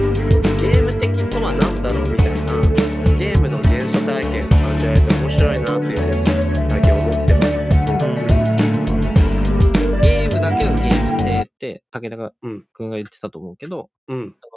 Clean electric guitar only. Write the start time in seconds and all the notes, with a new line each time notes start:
Already playing: G2 D3 G3 A#3 E4
0.14 D3 G3 A#3 E4
0.42 G2 D3 G3 A#3 E4
0.71 D3 G3 A#3 E4
0.88 G3 A#3 E4
1.17 G3 A#3 E4
1.31 D3 G3 A#3 E4
1.47 G2 D3 G3 A#3 E4
1.89 D3 G3 A#3 E4
2.05 G3 A#3 E4
2.17 D3 F#3 A3 C#4
2.46 D3 F#3 A3 C#4
2.75 D3 F#3 A3 C#4
3.03 D3 F#3 A3 C#4
3.19 F#3 A3 C#4
3.49 F#3 A3 C#4
3.61 D3 F#3 A3 C#4
3.79 D3 F#3 A3 C#4
4.21 D3 F#3 A3 C#4
4.37 F#3 A3 C#4
4.50 D3 F#3 A3 C#4
4.96 F#3 A3 C#4
5.08 D3 F#3 A3 C#4
5.23 F#3 A3 C#4
5.37 D3 F#3 A3 C#4
5.53 F#3 A3 C#4
5.82 F#3 A3 C#4
5.95 D3 F#3 A3 C#4
6.11 F#3 A3 C#4
6.25 D3 F#3 A3 C#4
6.69 F#3 A3 C#4
6.83 D3 F#3 A3 C#4
7.28 F#3 A3 C#4
7.41 D3 F#3 A3 C#4
7.57 F#3 A3 C#4
7.70 D3 F#3 A3 C#4
7.86 F#3 A3 C#4
8.16 F#3 A3 C#4
8.28 D3 F#3 A3 C#4
8.44 F#3 A3 C#4
8.57 D3 F#3 A3 C#4
9.03 F#3 A3 C#4
9.16 G2 D3 G3 A#3 E4
9.61 G3 A#3 E4
9.73 G2 D3 G3 A#3 E4
9.89 G3 A#3 E4
10.02 D3 G3 A#3 E4
10.47 G3 A#3 E4
10.61 D3 G3 A#3 E4
10.77 G3 A#3 E4
10.90 G2 D3 G3 A#3 E4
11.35 G3 A#3 E4